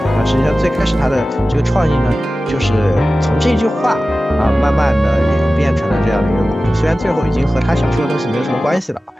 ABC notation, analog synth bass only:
X:1
M:4/4
L:1/16
Q:"Swing 16ths" 1/4=82
K:Eb
V:1 name="Analog synth bass" clef=bass
A,,,4 =A,,,2 _A,,, A,,, B,,,4 z G,,, G,,,2 | E,,4 z2 D,, D,, _D,,4 E,,4 | A,,,4 =A,,,2 _A,,, A,,, B,,,4 z4 |]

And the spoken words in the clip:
那实际上最开始他的这个创意呢，就是从这句话啊，慢慢的演变成了这样的一个故事。虽然最后已经和他想说的东西没有什么关系了，